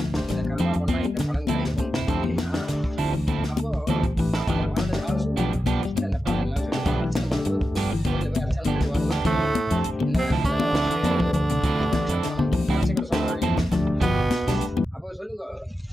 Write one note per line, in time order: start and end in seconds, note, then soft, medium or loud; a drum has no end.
0.00 0.19 D2 medium
0.00 0.18 F3 medium
0.00 muted clean electric guitar stroke soft
0.14 0.75 A3 medium
0.14 0.75 D4 medium
0.14 0.76 G4 medium
0.14 0.76 C5 medium
0.14 snare medium
0.29 0.55 A1 medium
0.29 0.48 G3 medium
0.29 muted clean electric guitar stroke soft
0.29 snare soft
0.29 closed hi-hat medium
0.45 high conga medium
0.58 0.73 F2 medium
0.58 0.75 F3 medium
0.58 0.77 F3 medium
0.58 0.75 C4 medium
0.58 0.75 E4 medium
0.58 0.75 A4 medium
0.58 closed hi-hat soft
0.74 1.01 F2 medium
0.74 muted clean electric guitar stroke soft
0.74 closed hi-hat soft
0.88 1.05 F3 medium
0.88 1.05 C4 medium
0.88 muted clean electric guitar stroke medium
0.88 kick medium
0.88 closed hi-hat medium
0.88 high conga medium
1.03 1.23 G3 medium
1.03 muted clean electric guitar stroke soft
1.03 closed hi-hat soft
1.03 high conga medium
1.17 1.33 D3 medium
1.17 muted clean electric guitar stroke soft
1.17 snare soft
1.17 closed hi-hat medium
1.17 high conga medium
1.34 kick medium
1.47 1.74 D2 medium
1.47 1.64 F3 medium
1.47 1.67 F3 medium
1.47 1.64 C4 medium
1.47 1.64 E4 medium
1.47 1.64 A4 medium
1.47 closed hi-hat medium
1.47 high conga medium
1.64 1.72 G4 medium
1.64 1.73 C5 medium
1.64 muted clean electric guitar stroke soft
1.64 snare soft
1.78 1.95 A3 medium
1.78 1.95 D4 medium
1.78 1.95 G4 medium
1.78 1.95 C5 medium
1.78 muted clean electric guitar stroke soft
1.78 kick medium
1.78 closed hi-hat soft
1.78 high conga medium
1.94 2.03 C3 medium
1.94 2.07 C4 soft
1.94 2.08 E4 soft
1.94 snare medium
2.07 2.59 F2 medium
2.07 2.18 D3 medium
2.07 2.25 F3 medium
2.07 2.31 A3 medium
2.07 2.24 C4 medium
2.07 2.31 D4 medium
2.07 2.24 E4 medium
2.07 2.31 G4 medium
2.07 2.23 A4 medium
2.07 2.32 C5 loud
2.07 kick medium
2.07 closed hi-hat medium
2.24 2.42 E3 medium
2.24 muted clean electric guitar stroke soft
2.24 high conga medium
2.38 muted clean electric guitar stroke soft
2.38 snare medium
2.38 closed hi-hat medium
2.38 high conga medium
2.52 2.72 D3 medium
2.52 3.13 A3 medium
2.52 3.14 D4 medium
2.52 3.14 G4 medium
2.52 3.14 D5 medium
2.52 snare medium
2.52 closed hi-hat soft
2.68 2.82 D3 medium
2.68 muted clean electric guitar stroke soft
2.68 snare soft
2.68 closed hi-hat medium
2.84 kick medium
2.98 3.12 D3 medium
2.98 3.14 F3 medium
2.98 3.13 C4 medium
2.98 3.13 E4 medium
2.98 3.13 A4 medium
2.98 open hi-hat medium
3.13 3.77 D2 medium
3.13 3.22 E3 medium
3.13 muted clean electric guitar stroke soft
3.28 3.46 D3 medium
3.28 3.44 F3 medium
3.28 3.44 C4 medium
3.28 3.43 E4 medium
3.28 3.43 A4 medium
3.28 kick medium
3.28 closed hi-hat medium
3.28 high conga medium
3.44 muted clean electric guitar stroke soft
3.44 snare soft
3.44 closed hi-hat soft
3.57 muted clean electric guitar stroke soft
3.57 closed hi-hat soft
3.57 high conga medium
3.73 kick medium
3.87 4.01 D2 medium
3.87 4.06 E3 medium
3.87 4.04 F3 medium
3.87 4.05 C4 medium
3.87 4.05 E4 medium
3.87 4.04 A4 medium
3.87 closed hi-hat medium
3.87 high conga medium
4.03 4.41 A1 medium
4.03 4.11 G4 medium
4.03 4.11 C5 medium
4.03 muted clean electric guitar stroke soft
4.03 kick medium
4.03 closed hi-hat soft
4.17 4.37 E3 medium
4.17 4.34 A3 medium
4.17 4.34 D4 medium
4.17 4.34 G4 medium
4.17 4.35 B4 medium
4.17 muted clean electric guitar stroke soft
4.17 kick medium
4.17 open hi-hat soft
4.34 4.48 C4 soft
4.34 4.48 E4 soft
4.34 4.48 A4 medium
4.34 snare medium
4.34 closed hi-hat soft
4.47 4.98 G1 loud
4.47 4.67 E3 medium
4.47 4.64 F3 medium
4.47 4.71 A3 medium
4.47 4.64 B3 medium
4.47 4.71 D4 medium
4.47 4.64 D4 medium
4.47 4.71 G4 medium
4.47 4.64 G4 medium
4.47 4.71 B4 medium
4.47 kick medium
4.47 closed hi-hat medium
4.65 muted clean electric guitar stroke soft
4.77 4.97 F3 medium
4.77 muted clean electric guitar stroke soft
4.77 snare medium
4.77 closed hi-hat soft
4.77 high conga medium
4.93 5.54 A3 medium
4.93 5.54 D4 medium
4.93 5.54 G4 medium
4.93 5.54 D5 medium
4.93 snare medium
5.07 5.33 D2 medium
5.07 5.27 G3 medium
5.07 muted clean electric guitar stroke soft
5.07 closed hi-hat medium
5.36 5.51 B1 medium
5.36 5.53 F3 medium
5.36 5.57 F3 medium
5.36 5.53 B3 medium
5.36 5.52 D4 medium
5.36 5.52 G4 medium
5.36 closed hi-hat soft
5.53 5.79 B1 medium
5.53 muted clean electric guitar stroke soft
5.53 closed hi-hat soft
5.66 5.83 F3 medium
5.66 5.83 B3 medium
5.66 5.82 D4 medium
5.66 5.82 G4 medium
5.66 kick medium
5.66 closed hi-hat medium
5.66 high conga medium
5.83 6.02 G3 medium
5.83 muted clean electric guitar stroke soft
5.83 closed hi-hat soft
5.96 6.11 G2 medium
5.96 muted clean electric guitar stroke soft
5.96 closed hi-hat soft
5.96 high conga medium
6.12 kick medium
6.26 6.52 G1 medium
6.26 6.42 F3 medium
6.26 6.46 F3 medium
6.26 6.42 B3 medium
6.26 6.43 D4 medium
6.26 6.41 G4 medium
6.26 closed hi-hat medium
6.26 high conga medium
6.42 6.50 G4 medium
6.42 6.50 B4 medium
6.42 muted clean electric guitar stroke soft
6.56 6.73 A3 medium
6.56 6.73 D4 medium
6.56 6.73 G4 medium
6.56 6.74 D5 medium
6.56 muted clean electric guitar stroke soft
6.56 kick medium
6.56 closed hi-hat soft
6.72 6.81 C3 medium
6.72 6.85 B3 soft
6.72 6.85 D4 soft
6.72 6.85 G4 medium
6.72 snare medium
6.86 7.37 B1 loud
6.86 6.96 D3 medium
6.86 7.02 F3 medium
6.86 7.09 A3 medium
6.86 7.01 B3 medium
6.86 7.01 D4 medium
6.86 7.09 D4 medium
6.86 7.00 G4 medium
6.86 7.10 G4 medium
6.86 7.10 B4 loud
6.86 kick medium
6.86 closed hi-hat medium
7.02 7.21 E3 medium
7.02 muted clean electric guitar stroke soft
7.15 muted clean electric guitar stroke soft
7.15 snare medium
7.15 closed hi-hat medium
7.15 high conga medium
7.31 7.50 D3 medium
7.31 7.92 A3 medium
7.31 7.92 D4 medium
7.31 7.92 G4 medium
7.31 7.92 A4 medium
7.31 snare medium
7.31 closed hi-hat soft
7.45 7.60 G2 medium
7.45 muted clean electric guitar stroke soft
7.45 closed hi-hat medium
7.61 kick medium
7.75 7.90 G2 medium
7.75 7.92 F3 medium
7.75 7.92 B3 medium
7.75 7.91 D4 medium
7.75 7.91 G4 medium
7.75 snare soft
7.75 open hi-hat medium
7.92 8.54 G1 medium
7.92 8.01 E3 medium
7.92 muted clean electric guitar stroke soft
8.05 8.23 D3 medium
8.05 8.22 F3 medium
8.05 8.22 B3 medium
8.05 8.21 G4 loud
8.05 muted clean electric guitar stroke medium
8.05 kick medium
8.05 closed hi-hat medium
8.05 high conga medium
8.21 muted clean electric guitar stroke soft
8.21 closed hi-hat soft
8.21 high conga medium
8.35 8.54 C3 medium
8.35 muted clean electric guitar stroke soft
8.35 closed hi-hat medium
8.35 high conga medium
8.51 kick medium
8.65 8.79 G1 medium
8.65 8.83 D3 medium
8.65 8.82 F3 medium
8.65 8.82 B3 medium
8.65 8.82 D4 medium
8.65 8.81 G4 medium
8.65 closed hi-hat medium
8.65 high conga medium
8.81 9.18 D2 medium
8.81 8.88 G4 medium
8.81 8.89 B4 medium
8.81 muted clean electric guitar stroke soft
8.81 kick medium
8.81 snare soft
8.81 closed hi-hat soft
8.94 9.13 E3 medium
8.94 9.11 A3 medium
8.94 9.11 D4 medium
8.94 9.11 G4 medium
8.94 9.12 B4 medium
8.94 muted clean electric guitar stroke soft
8.94 kick medium
8.94 open hi-hat medium
9.11 9.25 B3 soft
9.11 9.25 D4 medium
9.11 9.26 G4 medium
9.11 snare medium
9.11 closed hi-hat soft
9.25 9.51 D2 loud
9.25 9.82 A2 loud
9.25 9.43 E3 medium
9.25 9.44 F3 medium
9.25 9.82 A3 loud
9.25 9.44 C4 medium
9.25 9.44 A4 medium
9.25 muted clean electric guitar stroke medium
9.25 kick medium
9.25 closed hi-hat medium
9.25 high conga soft
9.55 muted clean electric guitar stroke soft
9.55 closed hi-hat soft
9.55 high conga medium
9.71 9.83 F2 medium
9.71 9.89 F3 medium
9.71 10.08 A3 medium
9.71 9.89 C4 soft
9.71 10.08 D4 medium
9.71 10.09 G4 medium
9.71 9.89 A4 soft
9.71 10.09 C5 medium
9.71 closed hi-hat medium
9.84 closed hi-hat medium
9.84 high conga soft
10.00 10.18 D3 medium
10.00 10.13 D3 medium
10.00 muted clean electric guitar stroke soft
10.00 high conga medium
10.14 10.29 C3 medium
10.14 10.31 C4 medium
10.14 muted fingered electric bass stroke soft
10.14 muted clean electric guitar stroke soft
10.14 kick medium
10.14 open hi-hat medium
10.14 high conga medium
10.14 low conga medium
10.30 10.56 D2 medium
10.30 10.48 C3 medium
10.30 10.44 F3 medium
10.30 10.44 C4 medium
10.30 10.45 E4 medium
10.30 10.45 A4 medium
10.30 kick medium
10.44 11.31 D3 medium
10.44 10.75 A3 medium
10.44 11.30 D4 loud
10.44 10.75 D4 medium
10.44 10.76 G4 medium
10.44 10.76 C5 medium
10.44 muted clean electric guitar stroke soft
10.44 kick medium
10.44 closed hi-hat medium
10.44 high conga soft
10.59 10.77 E3 medium
10.59 muted clean electric guitar stroke soft
10.59 high conga loud
10.73 10.87 D2 medium
10.73 10.93 F3 medium
10.73 10.94 C4 medium
10.73 10.94 E4 medium
10.73 10.94 A4 medium
10.73 snare medium
10.73 closed hi-hat medium
10.91 11.08 E3 medium
10.91 closed hi-hat soft
11.03 11.29 F2 medium
11.03 11.20 F3 medium
11.03 11.42 A3 medium
11.03 11.20 C4 medium
11.03 11.42 D4 medium
11.03 11.20 E4 medium
11.03 11.43 G4 medium
11.03 11.20 A4 medium
11.03 11.43 C5 medium
11.03 closed hi-hat medium
11.03 high conga medium
11.20 11.38 D3 medium
11.20 muted clean electric guitar stroke soft
11.20 kick medium
11.20 low conga medium
11.33 11.58 D2 loud
11.33 12.49 D3 medium
11.33 12.49 D4 loud
11.33 muted clean electric guitar stroke soft
11.33 closed hi-hat medium
11.33 low conga medium
11.50 11.68 C3 medium
11.50 muted clean electric guitar stroke soft
11.50 closed hi-hat medium
11.64 11.89 D2 loud
11.64 11.83 F3 medium
11.64 11.83 C4 medium
11.64 11.83 E4 medium
11.64 11.83 A4 medium
11.64 kick medium
11.64 closed hi-hat medium
11.64 high conga soft
11.79 12.09 A3 medium
11.79 12.10 D4 medium
11.79 12.10 G4 medium
11.79 12.10 B4 medium
11.93 12.11 E3 medium
11.93 muted clean electric guitar stroke soft
11.93 kick medium
11.93 snare soft
11.93 closed hi-hat medium
11.93 high conga medium
12.09 12.21 F2 loud
12.09 12.27 C4 soft
12.09 12.27 E4 medium
12.09 12.27 A4 medium
12.09 closed hi-hat medium
12.23 12.42 D3 medium
12.23 snare soft
12.23 closed hi-hat medium
12.23 high conga soft
12.38 12.51 D3 medium
12.38 12.76 A3 medium
12.38 12.76 D4 medium
12.38 12.76 G4 medium
12.38 12.76 C5 medium
12.38 muted clean electric guitar stroke medium
12.38 high conga medium
12.53 12.71 E3 medium
12.53 muted clean electric guitar stroke soft
12.53 kick medium
12.53 open hi-hat medium
12.53 high conga medium
12.53 low conga medium
12.69 12.94 D2 medium
12.69 12.82 F3 medium
12.69 12.83 C4 medium
12.69 12.83 E4 medium
12.69 muted clean electric guitar stroke medium
12.69 kick medium
12.83 13.01 F3 medium
12.83 muted clean electric guitar stroke soft
12.83 kick medium
12.83 closed hi-hat medium
12.97 muted clean electric guitar stroke soft
12.97 high conga loud
13.11 13.26 D2 medium
13.11 13.31 D3 medium
13.11 13.32 F3 medium
13.11 13.42 A3 medium
13.11 13.32 C4 medium
13.11 13.42 D4 medium
13.11 13.32 E4 medium
13.11 13.42 G4 medium
13.11 13.32 A4 medium
13.11 13.43 C5 loud
13.11 snare medium
13.11 closed hi-hat medium
13.28 closed hi-hat soft
13.42 13.68 F2 medium
13.42 13.61 E3 medium
13.42 13.58 F3 medium
13.42 13.57 C4 loud
13.42 13.57 E4 medium
13.42 13.57 A4 loud
13.42 closed hi-hat medium
13.42 high conga medium
13.57 muted clean electric guitar stroke soft
13.57 kick medium
13.57 snare medium
13.57 high conga medium
13.72 13.97 D2 medium
13.72 13.91 F3 medium
13.72 14.02 A3 medium
13.72 14.02 D4 medium
13.72 14.03 G4 medium
13.72 14.03 D5 loud
13.72 muted clean electric guitar stroke soft
13.72 snare soft
13.72 closed hi-hat medium
13.72 low conga medium
13.87 muted clean electric guitar stroke soft
14.00 14.27 G1 loud
14.00 14.58 B2 loud
14.00 14.20 F3 medium
14.00 14.21 F3 medium
14.00 14.20 B3 medium
14.00 14.58 B3 loud
14.00 14.20 G4 medium
14.00 muted clean electric guitar stroke medium
14.00 kick loud
14.00 closed hi-hat medium
14.00 high conga soft
14.31 muted clean electric guitar stroke soft
14.31 snare soft
14.31 closed hi-hat medium
14.31 high conga medium
14.46 14.59 B1 medium
14.46 14.66 G3 medium
14.46 14.84 A3 medium
14.46 14.65 B3 soft
14.46 14.84 D4 medium
14.46 14.65 D4 soft
14.46 14.85 G4 medium
14.46 14.65 G4 soft
14.46 14.85 B4 medium
14.46 snare soft
14.46 closed hi-hat medium
14.61 closed hi-hat medium
14.61 high conga soft
14.77 14.85 G2 medium
14.77 14.85 E3 medium
14.77 muted clean electric guitar stroke soft
14.77 high conga medium